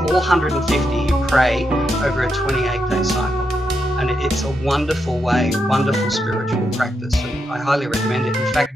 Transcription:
0.08 D2 F#4, kick, ride
0.28 snare
0.48 E4, snare
0.68 C2 D3 C4 D4 F#4 B4, kick, snare, hi-hat pedal, ride
1.08 C#4, kick, ride
1.28 B1 C4, kick, ride
1.70 D3 C4 D4 F#4 B4
1.89 G1, kick, snare, hi-hat pedal, ride
1.93 E4
2.29 G4, ride
2.49 A1, kick, ride
2.53 F#4
2.90 G3 C#4 F#4, snare
3.09 B1, kick, snare, hi-hat pedal, ride
3.50 ride
3.70 C#2, kick, ride
4.30 D2, kick, snare, hi-hat pedal, ride
4.71 ride
4.91 E2, kick, ride
5.31 E3 B3 D4 G4
5.51 G#2 G4, hi-hat pedal
5.72 snare
5.92 B4, snare
6.12 A2 A4, floor tom
6.32 floor tom
6.52 G3 C#4 F#4, floor tom
6.72 B2, snare, hi-hat pedal
7.13 kick, crash
7.33 D3, kick
7.93 A2 A4, kick, snare, hi-hat pedal, ride
8.34 C5, ride
8.54 C3 B4, kick, ride

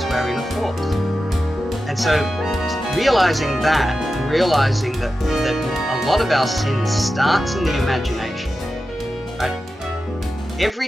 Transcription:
Already playing: C#3 A#3 C#4 G4 A#4 C#5
0.00 D#4 G5
0.08 D#2 D#3 G3 A#3 C#4 D#4 G4, kick, ride
0.36 snare
0.49 F2 D#3 A#3 C#4 G4, kick, hi-hat pedal, ride
0.77 D#3 G3 A#3 C#4 G4, ride
0.88 G2 D#3 A#3 C#4 G4, kick, ride
1.17 D#3 G3 A#3 C#4 G4
1.29 D#2 D#3 A#3 C#4 G4, kick, hi-hat pedal, ride
1.56 F#3 A#3 B3 C#4 F#4, muted upright bass stroke
1.71 G#2 C#3 F#3 B3 C#4 F#4, kick, snare, ride
1.99 B2 D#3 G#3 F#4 B4 D#5 G#5, snare, ride
2.11 F2 G#2 F#3 B3 C#4, hi-hat pedal
2.38 D#3 F#3 A#3 B3 C#4 F#4 G#4 B4 D#5 A#5
2.53 D#2 G#2 D#3 F#3 A#3 B3 C#4 F#4 B4 D#5 A#5, kick, ride
2.67 snare
2.79 B2 D#3 G#3 F#4 B4 D#5 G#5, muted upright bass stroke, snare
2.93 D#2 G#2 F#3 B3 C#4, kick, hi-hat pedal, ride
3.05 B1
3.18 G#1 F3 B3 C#4 D#4 F#4 A#4 B4 F#5, ride
3.33 C#2 C#3 D#3 F3 G#3 B3 C#4 D#4 F4 G#4 D#5, kick, ride
3.60 snare
3.73 B1 C#3 F3 G#3 B3 D#4 F4 B4 D#5 G#5, kick, hi-hat pedal, ride
3.99 F3 B3 C#4 D#4 G#4, muted upright bass stroke, snare
4.13 A#1 C#3 F3 B3 D#4, kick, ride
4.40 snare
4.53 G#1 C#3 F3 B3 C#4 D#4 G#4, kick, hi-hat pedal, ride
4.80 muted upright bass stroke, ride
4.94 F#1 F#2 D#3 A#3 C#4 F#4, kick, ride
5.20 D#3 F#3 A#3 C#4 D#4 A#4 D#5, kick, crash
5.24 F#4
5.34 A#1 F#2 D#3 A#3 C#4, hi-hat pedal
5.62 C#3 D#3 A#3 F#4 C#5 D#5 A#5, snare, ride
5.74 D#2 F#2 D#3 A#3 C#4, kick, ride
6.02 snare, ride
6.15 F#2 A#2 D#3 A#3 C#4 D#4 F#4 A#4 C#5 F#5, kick, hi-hat pedal
6.43 snare, ride
6.55 G#2 F#3 G#3 B3 D#4 F#4 G#4 D#5, kick, ride
6.84 F#3 G#3 B3 D#4 G#4, snare
6.96 F#2 G#2 F#3 B3 D#4, hi-hat pedal, mid tom
7.24 F3 G#3 B3 C#4 F4 G#4 C#5, mid tom
7.37 C#2 C#3 G#3 B3 F4, floor tom
7.41 F4
7.65 G#3 C#4 F4 B4, kick, crash
7.78 F2 C#3 G#3 B3 F4, hi-hat pedal
8.05 F3 B3 C#4 G#4, muted upright bass stroke, kick, crash
8.17 F#2 A#2 D#3 F#3 A#3 C#4 D#4 F#4 C#5, kick
8.45 F#3 C#4 D#4 B4, kick, crash
8.58 F#1 F#2 D#3 A#3 C#4 F#4 A#4 C#5 D#5, hi-hat pedal
8.87 F#3 C#4 D#4 A#4
8.99 A#1 F#2 D#3 A#3 C#4, kick, ride
9.26 snare
9.39 F2 F#2 D#3 F#3 A#3 C#4 D#4 F#4 A#4 C#5 F#5, kick, hi-hat pedal, ride
9.67 F#3 B3 D4 G#4, ride
9.79 E2 E3 G#3 D4 F#4 G#4 D5 E5, kick, ride
10.07 E3 G#3 B3 D4 F#4
10.20 C#2 E3 G#3 D4 F#4, kick, hi-hat pedal, ride
10.37 snare
10.49 snare, ride
10.61 D2 E3 G#3 D4 F#4 G#4 D5 E5, kick, snare, ride

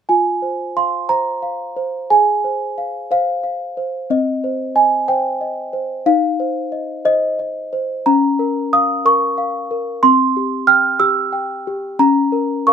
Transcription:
0.09 F4 G#5
0.42 C5
0.77 F5 C6
1.09 C5 A#5
1.42 F5
1.77 C5
2.10 G#4 G#5
2.44 C5
2.78 F5
3.11 C5 F5
3.44 F5
3.77 C5
4.10 C4 D#5
4.44 C5
4.76 D#5 G#5
5.08 C5 G5
5.41 D#5
5.73 C5
6.06 D#4 F5
6.40 C5
6.72 D#5
7.05 C5 D#5
7.39 D#5
7.73 C5
8.06 C#4 A#5
8.39 A#4
8.73 F5 D#6
9.05 A#4 C#6
9.38 F5
9.71 A#4
10.03 C4 C6
10.37 G4
10.67 G5 F6
11.00 G4 E6
11.33 G5
11.67 G4
11.99 C#4 A#5
12.32 A#4
12.67 A#4 F5 C#6

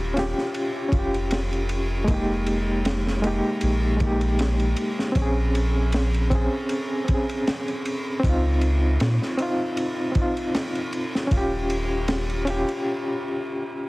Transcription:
Already playing: D#1 C#4 F4 G4
0.14 C#4 F4, snare, ride
0.19 G4
0.38 snare
0.54 ride
0.89 F1 C#4, kick, ride
0.94 F4
0.99 G4
1.14 ride
1.31 snare, ride
1.53 ride
1.69 ride
2.04 F1 G#3 A#3, kick, ride
2.11 D#4 G4
2.46 ride
2.85 snare, ride
3.07 snare
3.22 G#3 A#3 D#4, ride
3.27 G4
3.61 A#1, ride
3.96 G#3 A#3, kick, ride
4.03 D#4 G4
4.21 ride
4.39 snare, ride
4.60 ride
4.76 ride
4.99 snare
5.12 A#1 C4, kick, ride
5.17 C#4
5.22 G#4
5.55 ride
5.92 snare, ride
6.14 ride
6.30 C4 C#4, kick, ride
6.35 G#4
6.69 ride
7.04 C4, ride
7.09 C#4, kick
7.14 G#4
7.29 ride
7.47 snare, ride
7.68 ride
7.85 ride
8.20 C#2 C4, kick
8.24 D#4, ride
8.29 F4
8.61 ride
9.00 A#2, snare, ride
9.22 snare
9.37 C4 D#4, ride
9.42 F4
9.77 ride
10.12 C4, kick, ride
10.17 D#4
10.21 F4
10.37 ride
10.55 snare, ride
10.75 ride
10.93 ride
11.15 snare
11.27 D#1 C#4, kick, ride
11.32 F4
11.37 G4
11.70 ride
12.08 snare, ride
12.29 ride
12.45 C#4 F4, ride
12.50 G4
12.68 ride

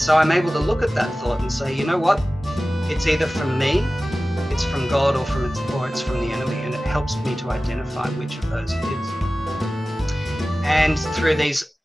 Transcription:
Already playing: B2 D3 A3 D5
0.08 snare, closed hi-hat
0.22 D3 B3, snare, closed hi-hat
0.37 C5
0.47 D3 A3 C4 E4 F#4, snare, closed hi-hat
0.61 D2 D3 A3 C5, kick, closed hi-hat
0.87 A2 C5, snare, closed hi-hat
0.99 C3 D3 A3 B3 C4 E4 F#4 A4, snare, closed hi-hat
1.25 D3 A3, kick, snare, closed hi-hat
1.39 B2 D3 A3, kick, closed hi-hat
1.65 snare, closed hi-hat
1.78 D3 B3, snare, closed hi-hat
2.03 D3 A3, snare, closed hi-hat
2.17 G1 G2 D3, kick, closed hi-hat
2.43 D2 D5, snare, closed hi-hat
2.56 F2 G2 E3, snare, closed hi-hat
2.60 B4
2.81 G2 D3, snare, closed hi-hat
2.95 E2 G2 D3 B4, kick, snare, closed hi-hat
3.22 snare, closed hi-hat
3.34 G2 E3 A#3 C4 D#4 F#4 A4, snare, closed hi-hat
3.60 G2 D3 A3 B3 D4 F4, snare, closed hi-hat
3.73 G1 G2 D3 B4, kick, snare, closed hi-hat
3.98 D2 G4, snare, closed hi-hat
4.11 F2 G2 E3, snare, closed hi-hat
4.36 G2 D3 A3 B3 D4 F4, snare, closed hi-hat
4.50 E2 G2 D3 B4, kick, closed hi-hat
4.76 snare, closed hi-hat
4.89 E2 G2 E3 D5, snare, closed hi-hat
5.14 G2 D3, snare, closed hi-hat
5.28 D2 D3 A3 D5, kick, closed hi-hat
5.55 A2 C5, snare, closed hi-hat
5.67 C3 D3 B3, snare, closed hi-hat
5.92 D3 A3 C4 E4 F#4, snare, closed hi-hat
6.05 B2 D3 A3 C5, kick, closed hi-hat
6.32 A3 C4 E4 F#4, snare, closed hi-hat
6.46 D3 B3 D5, snare, closed hi-hat
6.72 D3 A3 C5, snare, closed hi-hat
6.86 D2 D3 A3 A4, kick, closed hi-hat
7.10 A2, snare, closed hi-hat
7.24 C3 D3 B3, snare, closed hi-hat
7.50 D3 A3 E4 F#4 C5, kick, snare, closed hi-hat
7.64 B2 D3 A3, kick, closed hi-hat
7.90 snare, closed hi-hat
8.03 D3 B3, snare, closed hi-hat
8.28 D3 A3, snare, closed hi-hat
8.42 A1 A2 E3, kick, closed hi-hat
8.67 E2 E5, snare, closed hi-hat
8.82 G2 A2 F#3 C#5, snare, closed hi-hat
9.07 A2 E3, snare, closed hi-hat
9.21 F#2 A2 E3 C#5, kick, closed hi-hat
9.46 B3 C#4 E4 G4, snare, closed hi-hat
9.60 A2 F#3 A4, snare, closed hi-hat
9.85 A2 E3, snare, closed hi-hat
9.99 G1 G2 D3 B4, kick, closed hi-hat
10.25 D2, snare, closed hi-hat
10.38 F2 G2 E3 D5, snare, closed hi-hat
10.63 G2 D3 B4, snare, closed hi-hat
10.77 E2 G2 D3 G4, kick, closed hi-hat
11.03 B3 D4 F4 A4, snare, closed hi-hat
11.16 E2 G2 E3, snare, closed hi-hat
11.41 G2 D3, closed hi-hat

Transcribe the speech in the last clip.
so I'm able to look at that thought and say, you know what? It's either from me, it's from God, or from it's, or it's from the enemy, and it helps me to identify which of those it is. And through these